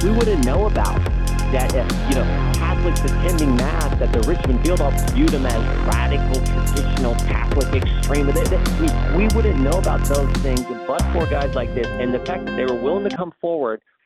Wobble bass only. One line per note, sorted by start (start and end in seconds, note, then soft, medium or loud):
0.01 0.62 F1 loud
0.64 0.95 F1 loud
1.06 1.68 F1 loud
2.54 2.74 C2 loud
2.75 3.37 F1 loud
3.39 3.58 F1 loud
3.60 3.69 F1 loud
3.71 4.43 F1 loud
4.44 5.06 F1 loud
5.92 6.12 C2 loud
6.13 6.75 F1 loud
6.77 7.38 F1 loud
7.40 7.71 F1 loud
7.82 8.44 F1 loud
9.30 9.50 C2 loud
9.51 10.13 F1 loud
10.15 10.55 F1 loud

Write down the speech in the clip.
We wouldn't know about that. Uh, you know, Catholics attending mass that the Richmond field office viewed them as radical, traditional Catholic extreme. I mean, we wouldn't know about those things but for guys like this. And the fact that they were willing to come forward